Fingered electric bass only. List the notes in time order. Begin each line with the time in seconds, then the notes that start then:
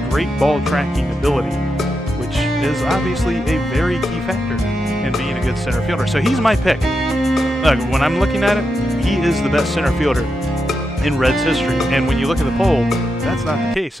0.12 C#2
0.57 D#2
0.96 C#2
1.51 C#2
2.08 G#1
2.36 A#1
2.80 C2
3.19 A#1
3.75 A#1
4.32 G1
4.59 G#1
5.02 A#1
5.43 G#1
5.99 G#1
6.53 A#1
6.81 C2
7.26 D2
7.65 C2
8.21 C2
8.78 A#1
9.04 C#2
9.48 D#2
9.87 C#2
10.43 C#2
10.98 G#1
11.26 A#1
11.69 C2
12.09 A#1
12.65 A#1
13.21 G1